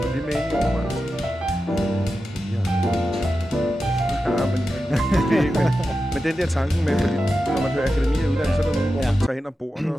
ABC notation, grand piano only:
X:1
M:4/4
L:1/8
Q:"Swing" 1/4=207
K:Gmix
V:1 name="Grand piano"
c d e f e G _B d | e g z6 | z2 g f3 e2 | d2 g f3 e2 |
d2 c' b3 a2 | g2 z6 | z e f ^f e c _B A | [_B=B] c d B c z3 |]
V:2 name="Grand piano"
z3 [E,G,_B,D]3 z2 | z3 [E,G,_B,D]3 z2 | z3 [F,A,B,D]3 z2 | [F,A,B,D] z4 [F,A,B,D] z2 |
z3 [^F,A,CE]3 z2 | z6 z [A,B,DF]- | [A,B,DF]2 z [G,_B,DE] z4 | z6 z [A,,B,CEG] |]